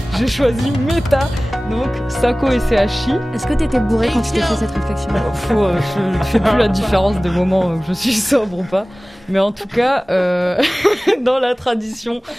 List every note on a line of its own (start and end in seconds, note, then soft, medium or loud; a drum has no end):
0.00 0.22 A#1 loud
0.00 1.48 C#3 soft
0.00 1.48 A#3 soft
0.00 1.48 C#4 medium
0.00 1.55 F4 medium
0.00 1.53 F#4 medium
0.00 1.54 C#5 medium
0.00 1.54 D#5 loud
0.28 0.53 A#1 loud
0.28 kick medium
0.28 high tom medium
0.28 tambourine soft
0.43 high tom medium
0.59 0.85 A#2 medium
0.59 mid tom medium
0.59 tambourine medium
0.75 mid tom medium
0.90 1.16 A#1 loud
0.90 mid tom medium
0.90 tambourine medium
1.05 mid tom medium
1.21 1.48 A#1 medium
1.21 floor tom medium
1.21 tambourine medium
1.37 floor tom loud
1.52 1.79 B1 medium
1.52 2.43 B2 medium
1.52 1.79 D#4 medium
1.52 1.79 F#4 medium
1.52 1.79 B4 medium
1.52 1.79 F#5 loud
1.83 2.10 B1 medium
1.83 2.11 D#4 medium
1.83 2.10 F#4 medium
1.83 2.11 B4 medium
1.83 2.11 C#5 medium
2.15 2.42 B1 medium
2.15 2.42 D#4 medium
2.15 2.42 F#4 medium
2.15 2.42 B4 medium
2.15 2.42 F5 medium
2.46 2.73 B1 medium
2.46 2.74 D#4 medium
2.46 2.74 F#4 medium
2.46 2.74 B4 medium
2.46 2.74 D#5 medium
2.77 3.05 B1 medium
2.77 3.05 D#4 medium
2.77 3.05 F#4 medium
2.77 3.05 B4 medium
2.77 3.05 F#5 loud
3.10 3.37 B2 medium
3.10 3.38 D#4 medium
3.10 3.38 F#4 medium
3.10 3.37 B4 medium
3.10 3.38 F#5 medium
3.42 3.70 B1 medium
3.42 3.70 D#4 medium
3.42 3.70 F#4 medium
3.42 3.70 B4 medium
3.42 3.70 F#5 medium
3.74 4.03 B1 medium
3.74 4.03 D#4 medium
3.74 4.03 F#4 medium
3.74 4.03 B4 medium
3.74 4.03 F#5 medium
4.07 4.35 C#2 medium
4.07 5.04 C#3 medium
4.07 4.36 C#4 medium
4.07 4.36 F4 medium
4.07 4.36 G#4 medium
4.07 4.36 F5 medium
4.41 4.69 C#2 medium
4.41 4.70 C#4 medium
4.41 4.70 F4 medium
4.41 4.70 G#4 medium
4.41 4.70 F5 medium
4.75 5.03 C#2 medium
4.75 5.04 C#4 medium
4.75 5.04 F4 medium
4.75 5.04 G#4 medium
4.75 5.04 F5 medium
5.09 5.37 C#2 medium
5.09 5.38 C#4 medium
5.09 5.38 F4 medium
5.09 5.38 G#4 medium
5.09 5.38 F5 medium
5.43 5.72 C#2 medium
5.43 5.73 C#4 medium
5.43 5.72 F4 medium
5.43 5.73 G#4 medium
5.43 5.73 F5 medium
5.77 6.07 C#3 medium
5.77 6.08 C#4 medium
5.77 6.08 F4 medium
5.77 6.08 G#4 medium
5.77 6.07 F5 medium
6.13 6.43 C#2 medium
6.13 6.44 C#4 medium
6.13 6.44 F4 medium
6.13 6.44 G#4 medium
6.13 6.44 F5 medium
6.50 6.79 B1 medium
6.50 6.80 C#4 medium
6.50 6.80 F4 medium
6.50 6.81 G#4 medium
6.50 6.80 F5 medium
6.84 10.37 C#2 medium
6.84 10.38 C#2 medium
6.84 10.34 C#4 medium
6.84 10.36 F4 soft
6.84 10.37 G#4 medium
6.88 10.39 F5 medium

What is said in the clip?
j'ai choisi Meta, donc Sako et CHI. Est-ce que t'étais bourré quand tu t'es fait cette réflexion euh, Je ne fais plus la différence des moments où je suis sobre ou pas, mais en tout cas euh, dans la tradition